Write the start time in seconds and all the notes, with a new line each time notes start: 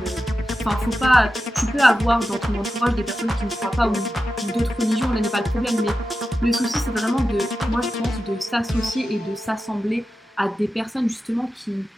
Already playing: A4 E5 A5
0.06 C2 A3, cross-stick, open hi-hat, shekere
0.16 C2 E4, closed hi-hat, shekere
0.27 A3, kick, cross-stick, closed hi-hat, shekere
0.38 A1 A3
0.49 A1 A#3, cross-stick, open hi-hat, shekere
0.59 A1 A#3, closed hi-hat, shekere
0.71 A3, kick, clap, closed hi-hat, shekere
0.81 A1 A3, cross-stick
0.92 A1 A#3, open hi-hat, shekere
1.03 A1 A3, cross-stick, closed hi-hat, shekere
1.13 A#3 A#4, kick, cross-stick, closed hi-hat, shekere
1.25 F4
1.29 F5
1.35 A#3, cross-stick, open hi-hat, shekere
1.41 C6
1.46 A#3, closed hi-hat, shekere
1.57 F4, kick, clap, closed hi-hat, shekere
1.68 A#3, cross-stick
1.78 A#3, open hi-hat, shekere
1.89 F4, cross-stick, closed hi-hat, shekere
2.00 A#3, kick, closed hi-hat, shekere
2.11 A#3, cross-stick
2.21 F4, open hi-hat, shekere
2.32 A#3, closed hi-hat, shekere
2.43 A#3, kick, cross-stick, clap, closed hi-hat, shekere
2.54 F4
2.65 A#3, cross-stick, open hi-hat, shekere
2.75 A#3, closed hi-hat, shekere
2.86 F4, kick, cross-stick, closed hi-hat, shekere
2.97 A#3
3.07 A#3, open hi-hat, shekere
3.18 F4, cross-stick, closed hi-hat, shekere
3.30 A#3, kick, clap, closed hi-hat, shekere
3.40 A#3, cross-stick
3.50 F4, open hi-hat, shekere
3.62 A#3, cross-stick, closed hi-hat, shekere
3.73 A#3, kick, closed hi-hat, shekere
3.84 F4
3.94 A#3, cross-stick, open hi-hat, shekere
4.05 A#3, closed hi-hat, shekere
4.16 F4, kick, cross-stick, clap, closed hi-hat, shekere
4.27 A#3
4.37 A#3, cross-stick, open hi-hat, shekere
4.48 F4, closed hi-hat, shekere
4.59 A#3, kick, closed hi-hat, shekere
4.70 A#3, cross-stick
4.80 F4, open hi-hat, shekere
4.91 A#3, cross-stick, closed hi-hat, shekere
5.02 A#3, kick, clap, closed hi-hat, shekere
5.13 F4, cross-stick
5.24 A#3, open hi-hat, shekere
5.35 A#3, closed hi-hat, shekere
5.45 F4, kick, cross-stick, closed hi-hat, shekere
5.56 A#3
5.67 A#3, cross-stick, open hi-hat, shekere
5.78 F4, closed hi-hat, shekere
5.88 A#3, kick, cross-stick, clap, closed hi-hat, shekere
5.99 A#3
6.10 F4, open hi-hat, shekere
6.21 A#3, cross-stick, closed hi-hat, shekere
6.32 A#3, kick, closed hi-hat, shekere
6.43 F4, cross-stick
6.53 A#3, open hi-hat, shekere
6.64 A#3, cross-stick, closed hi-hat, shekere
6.75 F4, kick, clap, closed hi-hat, shekere
6.86 A#3
6.97 A#3, cross-stick, open hi-hat, shekere
7.07 F4, closed hi-hat, shekere
7.18 A#3, kick, cross-stick, closed hi-hat, shekere
7.29 A#3
7.40 A#3, cross-stick, open hi-hat, shekere
7.50 A#3, closed hi-hat, shekere
7.61 C4, kick, clap, closed hi-hat, shekere
7.72 D4, cross-stick
7.82 F4, open hi-hat, shekere
7.94 A#3, cross-stick, closed hi-hat, shekere
8.04 A1 A3 A4, kick, snare
8.11 E5
8.69 A1 A3, kick, crash